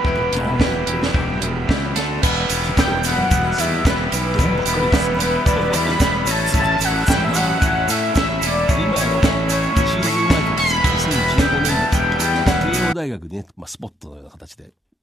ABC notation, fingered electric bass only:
X:1
M:4/4
L:1/8
Q:1/4=111
K:Edor
V:1 name="Fingered electric bass" clef=bass
E,,, E,,, E,,, E,,, E,,, E,,, C,, D,, | E,,, E,,, E,,,2 E,,, E,, E,,, B,,, | E,,, E,,, E,,,2 E,,, E,, E,,, A,,, | A,,, A,,, A,,,2 A,,, A,, A,,, E,,, |
A,,, A,,, A,,,2 A,,, A,, A,,, E,,, | E,,, E,,, E,,,2 E,,, E,, E,,, B,,, |]